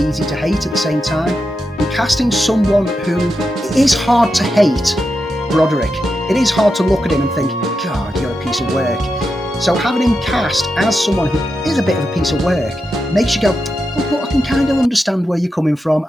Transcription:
Already playing: grand piano G#2, tonewheel organ G#3 C4 D#4 G#4
0.00 kick
0.11 fingered electric bass C2
0.20 clean electric guitar C4 D#4 G#4, grand piano D#4 G#4 C5, snare, closed hi-hat
0.51 fingered electric bass D#2, horn section C4 D#4 G#4 C5, kick, closed hi-hat
0.72 horn section C4 D#4 G#4 C5, grand piano D#4 G#4 C5, snare, closed hi-hat
0.91 muted fingered electric bass stroke
1.05 fingered electric bass C2, horn section C4 D#4 G#4 C5, closed hi-hat
1.25 horn section C4 D#4 G#4 C5, clean electric guitar C4 D#4 G#4, grand piano D#4 G#4 D#5, snare, closed hi-hat
1.58 fingered electric bass F#1, closed hi-hat
1.78 fingered electric bass G#1, grand piano G#2 D#4 G#4 C5, kick, snare, closed hi-hat
2.11 kick, closed hi-hat
2.23 fingered electric bass C2
2.32 clean electric guitar C4 D#4 G#4, grand piano D#4 G#4 C5, snare, closed hi-hat
2.64 fingered electric bass A#1, horn section C4 D#4 G#4 C5, kick, snare, closed hi-hat
2.85 horn section C4 D#4 G#4 C5, grand piano D#4 G#4 C5, snare
3.02 muted fingered electric bass stroke, snare
3.16 fingered electric bass G#1, horn section C4 D#4 G#4 C5, snare
3.29 snare
3.38 clean electric guitar C4 D#4 G#4, horn section C4 D#4 G#4 C5, grand piano D#4 G#4 C5, snare
3.55 snare
3.69 fingered electric bass A#1, snare
3.80 fingered electric bass G#1, snare
3.90 fingered electric bass A#1, grand piano A#2 C#4 F4 A#4, tonewheel organ F3 A#3 C#4 F4, string section C5 C6, kick, snare, crash
4.23 clean electric guitar F#4, closed hi-hat
4.33 fingered electric bass F2
4.44 fingered electric bass A#2, clean electric guitar C#4 F4 G#4 A#4, grand piano C#4 F4 A#4, snare, closed hi-hat
4.76 fingered electric bass F2, kick, closed hi-hat
4.97 fingered electric bass C#2, grand piano C#4 F4 A#4, clean electric guitar A#4, kick, snare, closed hi-hat
5.30 fingered electric bass C#2, closed hi-hat
5.48 grand piano C#4 F4 A#4, clean electric guitar C#4 F4 A#4, snare, closed hi-hat
5.53 clean electric guitar C5
5.82 fingered electric bass C2, kick, closed hi-hat
5.92 fingered electric bass G#1
6.03 fingered electric bass A#1, grand piano A#2 C#4 F4 A#4, clean electric guitar A#4, kick, snare, closed hi-hat
6.34 fingered electric bass A#1, clean electric guitar A#4, closed hi-hat
6.56 clean electric guitar C#4 F4 A#4, grand piano C#4 F4 A#4, snare, closed hi-hat
6.88 fingered electric bass C#2, kick, closed hi-hat
6.99 fingered electric bass D#2
7.09 fingered electric bass F2, grand piano C#4 F4 A#4, clean electric guitar C#5, kick, snare, closed hi-hat
7.40 fingered electric bass A#2, string section A#4 A#5, closed hi-hat
7.61 grand piano C#4 F4 A#4, clean electric guitar C#4 F4 A#4, snare, closed hi-hat
7.94 fingered electric bass C#2, kick, closed hi-hat
8.04 fingered electric bass F1
8.14 fingered electric bass F#1, tonewheel organ F#3 F#4, grand piano C#4 F#4 A#4, string section C#5 C#6, kick, snare, closed hi-hat
8.47 clean electric guitar F#4, closed hi-hat
8.58 fingered electric bass C#2
8.67 fingered electric bass F#2, clean electric guitar C#4 F#4 A#4, grand piano C#4 F#4 A#4, snare, closed hi-hat
9.00 fingered electric bass C#2, kick, closed hi-hat
9.21 fingered electric bass A#1, grand piano C#4 F#4 A#4, clean electric guitar G#4, kick, snare, closed hi-hat
9.54 fingered electric bass A#1, closed hi-hat
9.74 grand piano C#4 F#4 A#4, clean electric guitar C#4 F#4 A#4, snare, closed hi-hat
10.06 fingered electric bass G#1, kick, closed hi-hat
10.16 fingered electric bass F1
10.27 fingered electric bass F#1, grand piano C#4 F#4 A#4, tonewheel organ D#4, clean electric guitar C5, kick, snare, closed hi-hat
10.59 fingered electric bass F#1, clean electric guitar A#4, closed hi-hat
10.80 clean electric guitar C#4 F#4 A#4, grand piano C#4 F#4 G#4, snare, closed hi-hat
11.12 fingered electric bass A#1, string section D#5 D#6, kick, closed hi-hat
11.23 fingered electric bass C2
11.34 fingered electric bass C#2, grand piano C#4 F#4 A#4, kick, snare
11.65 fingered electric bass F#2, high tom
11.75 high tom
11.86 clean electric guitar C#4 F#4 A#4, grand piano C#4 F#4 C#5, mid tom
12.18 fingered electric bass F1, tonewheel organ F3 G#3 C#4 F4, grand piano C#4 F4 G#4, string section F5 F6, floor tom
12.28 fingered electric bass F#1, floor tom
12.39 fingered electric bass F1, kick, snare, closed hi-hat
12.71 closed hi-hat
12.83 fingered electric bass G#1
12.92 fingered electric bass C#2, clean electric guitar C#4 F4 G#4, grand piano C#4 F4 G#4, snare, closed hi-hat
13.23 fingered electric bass A#1, kick, snare, closed hi-hat
13.45 fingered electric bass G#1, grand piano C#4 F4 G#4, kick, snare, closed hi-hat
13.77 fingered electric bass G#1, closed hi-hat
13.98 grand piano C#4 F4 G#4, clean electric guitar C#4 F4 G#4, snare, closed hi-hat
14.30 fingered electric bass F#1, kick, closed hi-hat
14.42 fingered electric bass F#1
14.51 fingered electric bass F1, grand piano C#4 F4 A#4, kick, snare, closed hi-hat

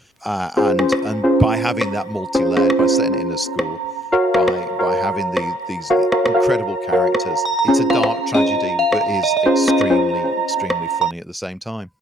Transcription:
0.12 ambient pad A#5
0.57 synth stab C#4 F4 G#4 C5
0.79 synth stab C#4 F4 G#4 C5, cross-stick
0.92 cross-stick
1.23 synth stab C#4 F4 G#4 C5
1.81 cross-stick
2.34 synth stab C#4 F4 G#4 C5
2.57 synth stab C#4 F4 G#4 C5, cross-stick
2.70 cross-stick
2.79 synth stab C#4 F4 G#4 C5
3.59 cross-stick
4.12 synth stab F#4 A#4 C#5 F5
4.34 synth stab F#4 A#4 C#5 F5, cross-stick
4.48 cross-stick
4.79 synth stab F#4 A#4 C#5 F5
5.37 cross-stick
5.90 synth stab F#4 A#4 C#5 F5
6.12 synth stab F#4 A#4 C#5 F5, cross-stick
6.26 cross-stick
6.34 synth stab F#4 A#4 C#5 F5
6.92 synth stab F#4 A#4 C#5 F5
7.14 cross-stick
7.45 synth bell A#5
7.59 synth bell A#5
7.68 synth stab C#4 F4 G#4 C5
7.90 synth stab C#4 F4 G#4 C5, synth bell F5, cross-stick
8.03 cross-stick
8.34 synth stab C#4 F4 G#4 C5, synth bell D#5
8.79 synth bell F5
8.92 cross-stick
9.23 synth bell D#5
9.37 synth bell D#5
9.45 synth stab C#4 F4 G#4 C5
9.68 synth stab C#4 F4 G#4 C5, synth bell D#5, cross-stick
9.81 cross-stick
9.90 synth stab C#4 F4 G#4 C5
10.70 cross-stick
11.01 synth bell A#5

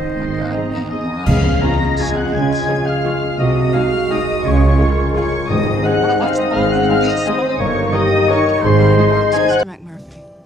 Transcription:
Already playing: harp G#2 C4 D#4 D#5, cello section D#3, bassoon C4, french horn section D#4, clarinet C5, violin section D#5, flute section D#5, oboe D#5
0.17 double bass section G#1, violin section C6
0.52 viola section C4 G#4, violin section A#5
0.90 viola section C4 G#4, oboe D#5, flute section D#5, violin section G#5 D#6
1.26 double bass section C#2, harp C#3, cello section C#3, timpani C#3, bassoon G#3, clarinet G#4, french horn section G#4, oboe F5, flute section F5, violin section F6, concert bass drum, crash
1.45 harp C#4
1.61 viola section F3 C#4, violin section F4 G#4 A#6, harp F4, oboe A#5, flute section A#5
1.82 harp C#5
2.00 viola section F3 C#4, french horn section F4, harp F4, violin section F4 G#4 G#6, oboe G#5, flute section G#5
2.17 harp G#3, oboe F#5, flute section F#5, violin section F#6
2.34 double bass section C#2, cello section C#3, harp C#3, flute section G#5, oboe G#5, violin section G#6
2.51 harp C#4
2.68 viola section F3 C#4, harp F4, violin section F4 G#4
2.86 harp C#5, oboe F5, flute section F5, violin section F6
3.04 viola section F3 C#4, french horn section F4, violin section F4 G#4, harp F4
3.23 harp G#3
3.39 double bass section C2, cello section C3, harp C3, bassoon G#3, clarinet F#4, french horn section F#4, oboe D#5, flute section D#5, violin section D#6
3.56 harp F#3
3.73 viola section G#3 D#4, violin section F#4 G#4 F6, oboe F5, flute section F5
3.93 harp G#4
4.10 viola section G#3 D#4, violin section F#4 G#4 D#6, french horn section G#4, oboe D#5, flute section D#5
4.29 harp G#3
4.45 double bass section C#2, cello section C#3, harp C#3, clarinet F4, flute section C#5, oboe C#5, violin section C#6
4.79 viola section G#3 F4, violin section F4 G#4, harp F4, french horn section A#4
4.99 harp G#4
5.16 viola section G#3 F4, violin section F4 G#4 C#6, oboe C#5, flute section C#5
5.35 harp G#3
5.50 double bass section G#1, timpani G#2, cello section G#2, harp G#2, bassoon C4, clarinet D#4, french horn section G#4, oboe D#5, flute section D#5, violin section D#6
5.67 harp D#3
5.84 viola section G#3 C4, violin section D#4 G#4 F#6, harp D#4, oboe F#5, flute section F#5
6.20 viola section G#3 C4, violin section D#4 G#4 F6, harp D#4, french horn section C5, oboe F5, flute section F5
6.38 harp G#3, oboe D#5, flute section D#5, violin section D#6
6.54 double bass section G#1, cello section G#2, harp G#2, french horn section G#4, flute section F5, oboe F5, violin section F6
6.71 harp D#3, oboe F#5, flute section F#5, violin section F#6
6.89 viola section G#3 C4, harp D#4, violin section D#4 G#4 F6, flute section F5, oboe F5
7.07 harp C5, flute section D#5, oboe D#5, violin section D#6
7.26 viola section G#3 C4, harp D#4, violin section D#4 G#4, french horn section C5
7.43 harp G#3
7.59 double bass section G1, harp G2, cello section G2, bassoon A#3, clarinet D#4, french horn section A#4, oboe C#5, flute section C#5, violin section C#6
7.76 harp G3
7.93 viola section D#3 D#4, violin section D#4 A#4 D#6, harp D#4, french horn section G4, oboe D#5, flute section D#5
8.12 harp D#5
8.28 viola section D#3 D#4, violin section D#4 A#4 C#6, harp D#4, french horn section A#4, oboe C#5, flute section C#5
8.47 harp A#3
8.62 double bass section G#1, harp G#2, cello section G#2, bassoon G#3, french horn section G#4, oboe C5, flute section C5, violin section C6
8.80 harp D#3
8.98 viola section G#3 D#4, harp D#4, violin section D#4 G#4
9.16 harp D#5
9.33 viola section G#3 D#4, violin section D#4 G#4 G#6, harp D#4, french horn section C5, oboe G#5, flute section G#5
9.50 harp G#3, oboe F#5, flute section F#5, violin section F#6

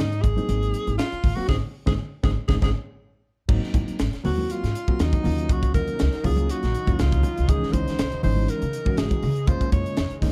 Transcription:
Already playing: upright bass G#2, alto saxophone D#4
0.12 closed hi-hat
0.22 upright bass G#1, alto saxophone G#4, kick, closed hi-hat, low conga
0.36 reed electric piano F#3 A#3 C4 D#4, closed hi-hat, high conga
0.49 upright bass G#1, closed hi-hat, high conga
0.63 closed hi-hat
0.74 closed hi-hat
0.87 upright bass G#1, closed hi-hat, high conga
0.98 alto saxophone F4, snare, closed hi-hat
1.12 muted upright bass stroke, closed hi-hat
1.24 upright bass G#1, kick, open hi-hat, low conga
1.36 reed electric piano F#3 A#3 C4 F#4, alto saxophone F#4, muted upright bass stroke
1.47 upright bass G#1, reed electric piano G#3 C4 D#4, alto saxophone G#4, kick, snare, low conga
1.86 upright bass G#1, reed electric piano G#3 C4 D#4, alto saxophone G#4, kick, snare, low conga
2.23 upright bass G#1, reed electric piano G#3 C4 D#4, alto saxophone G#4, kick, snare, low conga
2.48 upright bass G#1, reed electric piano G#3 C4 D#4, alto saxophone G#4, kick, snare, low conga
2.62 upright bass G#1, reed electric piano G#3 C4 D#4, alto saxophone G#4, kick, snare, low conga
3.48 upright bass G#1, ambient pad C3 F#3 G#3 D#4, reed electric piano F#3 A#3 C4 D#4, kick, crash
3.63 snare
3.74 upright bass G#1, kick, closed hi-hat, high conga, low conga
3.88 muted upright bass stroke, closed hi-hat
3.99 upright bass G#1, snare, closed hi-hat
4.13 muted upright bass stroke, snare, closed hi-hat
4.24 upright bass D#2, reed electric piano F#3 A#3 C4 F#4, alto saxophone F#4, open hi-hat, low conga
4.38 high conga
4.50 alto saxophone F4, closed hi-hat
4.63 upright bass G#2, snare, closed hi-hat
4.75 closed hi-hat
4.87 reed electric piano F#3 A#3 C4 F#4, muted upright bass stroke, kick
4.99 upright bass D#2, alto saxophone D#4, snare, closed hi-hat
5.13 kick, closed hi-hat, high conga
5.23 upright bass D#2, ambient pad C#3 D#3, reed electric piano F#3 A#3 C#4 F4, open hi-hat, low conga
5.38 closed hi-hat
5.49 upright bass C#2, alto saxophone F#4, kick, closed hi-hat
5.63 kick, closed hi-hat
5.74 upright bass D#2, alto saxophone A#4, kick, closed hi-hat, high conga, low conga
5.88 closed hi-hat
5.99 upright bass C#2, snare, closed hi-hat
6.13 snare, closed hi-hat
6.23 upright bass C#2, reed electric piano F#3 A#3 C#4 F4, alto saxophone G#4, kick, open hi-hat, low conga
6.37 closed hi-hat, high conga
6.50 alto saxophone F#4, closed hi-hat
6.63 upright bass A#1, snare, closed hi-hat
6.74 closed hi-hat
6.87 upright bass D#2, reed electric piano F#3 A#3 C#4 F4, kick, closed hi-hat, high conga
6.99 upright bass C#2, alto saxophone F4, snare, closed hi-hat
7.12 kick, closed hi-hat, high conga
7.23 closed hi-hat, low conga
7.37 upright bass C#2, closed hi-hat
7.48 upright bass C#2, reed electric piano E3 G#3 C#4 D#4, ambient pad E3 G#3, alto saxophone G#4, kick, closed hi-hat
7.63 muted upright bass stroke, snare
7.73 upright bass C#2, alto saxophone C5, kick, closed hi-hat, high conga, low conga
7.88 muted upright bass stroke, snare, closed hi-hat
7.99 upright bass C#2, snare, closed hi-hat
8.12 muted upright bass stroke, closed hi-hat
8.23 upright bass G#1, reed electric piano E3 G#3 C#4 D#4, alto saxophone C5, open hi-hat, low conga
8.36 high conga
8.48 alto saxophone A#4, closed hi-hat
8.62 upright bass C#3, closed hi-hat
8.73 closed hi-hat
8.85 reed electric piano E3 G#3 C#4 F#4, muted upright bass stroke, kick, high conga
8.97 upright bass G#1, alto saxophone G#4, snare, closed hi-hat
9.11 kick, closed hi-hat, high conga
9.23 upright bass C#3, open hi-hat, low conga
9.36 closed hi-hat
9.47 upright bass F#2, ambient pad F#3 A#3 F4, reed electric piano G#3 A#3 C#4 F4, alto saxophone C5, kick, closed hi-hat, low conga
9.61 kick, closed hi-hat
9.72 upright bass F#2, alto saxophone C#5, kick, closed hi-hat, high conga, low conga
9.86 closed hi-hat
9.97 upright bass F2, snare, closed hi-hat
10.11 muted upright bass stroke, closed hi-hat
10.21 upright bass F2, reed electric piano G#3 A#3 C#4 D#4, kick, snare, open hi-hat, low conga

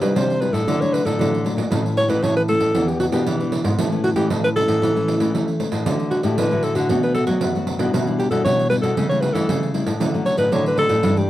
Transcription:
Already playing: nylon-string guitar C3
0.01 nylon-string guitar G3 D4 E4, alto saxophone B4, pandeiro
0.16 nylon-string guitar C3 G3, alto saxophone C5, pandeiro
0.30 pandeiro
0.41 nylon-string guitar G3 D4 E4, alto saxophone B4, pandeiro
0.53 nylon-string guitar A2, alto saxophone A4, pandeiro
0.68 nylon-string guitar D3 F#3 A3 D4, pandeiro
0.81 nylon-string guitar F#3 A3 D4, alto saxophone C#5, pandeiro
0.93 alto saxophone B4, pandeiro
1.05 nylon-string guitar A2 F#3 A3 D4, alto saxophone A4, pandeiro
1.19 nylon-string guitar A2 D3, pandeiro
1.34 pandeiro
1.45 nylon-string guitar F#3 A3 D4, pandeiro
1.57 nylon-string guitar A#2, pandeiro
1.71 nylon-string guitar A2 E3 A3 C#4, pandeiro
1.86 pandeiro
1.97 alto saxophone C#5, pandeiro
2.08 nylon-string guitar E3 A3 C#4, alto saxophone B4, pandeiro
2.22 nylon-string guitar A2 E3, alto saxophone C#5, pandeiro
2.37 alto saxophone B4, pandeiro
2.48 nylon-string guitar E3 A3 C#4, alto saxophone A4, pandeiro
2.60 nylon-string guitar A2, pandeiro
2.75 nylon-string guitar E2 E3 B3 D4 G4, pandeiro
2.88 alto saxophone G4, pandeiro
3.00 alto saxophone F#4, pandeiro
3.12 nylon-string guitar B2 B3 D4 G4, alto saxophone G4, pandeiro
3.26 nylon-string guitar B2 E3, pandeiro
3.40 nylon-string guitar B3 D4 G4, pandeiro
3.52 pandeiro
3.64 nylon-string guitar G#2, pandeiro
3.78 nylon-string guitar A2 E3 A3 C#4, pandeiro
3.92 nylon-string guitar E3 A3 C#4, pandeiro
4.04 alto saxophone F#4, pandeiro
4.16 nylon-string guitar E3 A3 C#4, alto saxophone G4, pandeiro
4.30 nylon-string guitar A2 E3, pandeiro
4.44 alto saxophone B4, pandeiro
4.56 nylon-string guitar E3 A3 C#4, alto saxophone A4, pandeiro
4.68 nylon-string guitar A2, pandeiro
4.82 nylon-string guitar A2 E3, pandeiro
4.95 nylon-string guitar E3 A3 C#4, pandeiro
5.08 pandeiro
5.20 nylon-string guitar E3 A3 C#4, pandeiro
5.34 nylon-string guitar E3 A3, pandeiro
5.48 pandeiro
5.59 nylon-string guitar E3 A3 C#4, pandeiro
5.72 nylon-string guitar A2, pandeiro
5.86 nylon-string guitar D3 A3 E4 F#4, pandeiro
5.99 pandeiro
6.11 alto saxophone F#4, pandeiro
6.23 nylon-string guitar A2 A3 E4 F#4, alto saxophone G4, pandeiro
6.38 nylon-string guitar A2 D3, alto saxophone B4, pandeiro
6.51 nylon-string guitar A3 E4 F#4, pandeiro
6.63 alto saxophone A4, pandeiro
6.75 nylon-string guitar D3, alto saxophone F#4, pandeiro
6.89 nylon-string guitar B2 A3 D4 F#4, pandeiro
7.03 alto saxophone B4, pandeiro
7.15 alto saxophone A4, pandeiro
7.27 nylon-string guitar F#3 A3 D4 F#4, alto saxophone F#4, pandeiro
7.41 nylon-string guitar F#2 B3, pandeiro
7.55 nylon-string guitar A3 D4 F#4, pandeiro
7.67 pandeiro
7.79 nylon-string guitar B2 G3 D4 E4, pandeiro
7.93 nylon-string guitar B2, pandeiro
8.06 nylon-string guitar G3 D4 E4, pandeiro
8.19 alto saxophone G4, pandeiro
8.30 nylon-string guitar B2 G3 D4 E4, alto saxophone A4, pandeiro
8.45 nylon-string guitar B2, alto saxophone C#5, pandeiro
8.59 pandeiro
8.70 nylon-string guitar G3 D4 E4, alto saxophone B4, pandeiro
8.82 nylon-string guitar B2, alto saxophone A4, pandeiro
8.97 nylon-string guitar C#3 G3 A3 E4, pandeiro
9.09 nylon-string guitar G3 A3 E4, alto saxophone C#5, pandeiro
9.21 alto saxophone B4, pandeiro
9.33 nylon-string guitar E3 G3 A3 E4, alto saxophone A4, pandeiro
9.48 nylon-string guitar C#3, pandeiro
9.63 pandeiro
9.74 nylon-string guitar G3 A3 E4, pandeiro
9.86 nylon-string guitar A2, pandeiro
10.00 nylon-string guitar D3 F#3 A3 C#4, pandeiro
10.14 nylon-string guitar F#3 A3 C#4, pandeiro
10.26 alto saxophone C#5, pandeiro
10.37 nylon-string guitar A2 F#3 A3 C#4, alto saxophone B4, pandeiro
10.52 nylon-string guitar A2 D3, alto saxophone C#5, pandeiro
10.66 alto saxophone B4, pandeiro
10.77 nylon-string guitar F#3 A3 C#4, alto saxophone A4, pandeiro
10.89 nylon-string guitar A2, pandeiro
11.03 nylon-string guitar G2 G3 A3 D4, pandeiro
11.17 nylon-string guitar G3 A3 D4, alto saxophone G4, pandeiro

